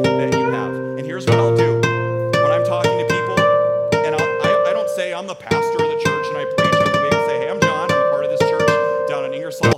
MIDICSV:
0, 0, Header, 1, 2, 480
1, 0, Start_track
1, 0, Tempo, 1016949
1, 616, Time_signature, 2, 2, 24, 8
1, 1094, Tempo, 1063830
1, 3014, Tempo, 1036269
1, 4476, End_track
2, 0, Start_track
2, 0, Title_t, "Guzheng"
2, 0, Program_c, 0, 107
2, 0, Note_on_c, 0, 48, 53
2, 0, Note_on_c, 0, 72, 82
2, 0, Note_on_c, 0, 74, 75
2, 20, Note_on_c, 0, 70, 73
2, 149, Note_off_c, 0, 72, 0
2, 151, Note_off_c, 0, 70, 0
2, 151, Note_on_c, 0, 70, 78
2, 250, Note_off_c, 0, 70, 0
2, 250, Note_on_c, 0, 72, 78
2, 601, Note_on_c, 0, 46, 63
2, 611, Note_off_c, 0, 48, 0
2, 622, Note_on_c, 0, 70, 76
2, 649, Note_off_c, 0, 74, 0
2, 746, Note_off_c, 0, 70, 0
2, 748, Note_on_c, 0, 70, 67
2, 862, Note_off_c, 0, 72, 0
2, 864, Note_on_c, 0, 72, 92
2, 1101, Note_on_c, 0, 74, 79
2, 1327, Note_off_c, 0, 70, 0
2, 1329, Note_on_c, 0, 70, 81
2, 1443, Note_off_c, 0, 72, 0
2, 1445, Note_on_c, 0, 72, 80
2, 1568, Note_off_c, 0, 74, 0
2, 1570, Note_on_c, 0, 74, 82
2, 1816, Note_off_c, 0, 70, 0
2, 1818, Note_on_c, 0, 70, 79
2, 1934, Note_off_c, 0, 72, 0
2, 1936, Note_on_c, 0, 72, 73
2, 2043, Note_off_c, 0, 46, 0
2, 2049, Note_off_c, 0, 74, 0
2, 2051, Note_on_c, 0, 74, 68
2, 2533, Note_off_c, 0, 70, 0
2, 2535, Note_on_c, 0, 70, 75
2, 2658, Note_off_c, 0, 70, 0
2, 2660, Note_on_c, 0, 70, 60
2, 2777, Note_off_c, 0, 72, 0
2, 2779, Note_on_c, 0, 72, 80
2, 2884, Note_off_c, 0, 74, 0
2, 3018, Note_on_c, 0, 74, 74
2, 3045, Note_off_c, 0, 74, 0
2, 3047, Note_on_c, 0, 74, 63
2, 3082, Note_off_c, 0, 74, 0
2, 3084, Note_on_c, 0, 74, 69
2, 3119, Note_off_c, 0, 74, 0
2, 3121, Note_on_c, 0, 74, 56
2, 3143, Note_off_c, 0, 74, 0
2, 3145, Note_on_c, 0, 74, 69
2, 3181, Note_off_c, 0, 74, 0
2, 3183, Note_on_c, 0, 74, 63
2, 3263, Note_off_c, 0, 70, 0
2, 3265, Note_on_c, 0, 70, 76
2, 3497, Note_off_c, 0, 72, 0
2, 3499, Note_on_c, 0, 72, 92
2, 3623, Note_off_c, 0, 74, 0
2, 3625, Note_on_c, 0, 74, 80
2, 3764, Note_off_c, 0, 72, 0
2, 3764, Note_off_c, 0, 74, 0
2, 3764, Note_on_c, 0, 72, 80
2, 3860, Note_off_c, 0, 70, 0
2, 3862, Note_on_c, 0, 70, 84
2, 3949, Note_off_c, 0, 72, 0
2, 3951, Note_on_c, 0, 74, 57
2, 3988, Note_on_c, 0, 72, 88
2, 4429, Note_off_c, 0, 72, 0
2, 4431, Note_on_c, 0, 72, 78
2, 4438, Note_on_c, 0, 46, 64
2, 4467, Note_off_c, 0, 70, 0
2, 4476, Note_off_c, 0, 46, 0
2, 4476, Note_off_c, 0, 72, 0
2, 4476, Note_off_c, 0, 74, 0
2, 4476, End_track
0, 0, End_of_file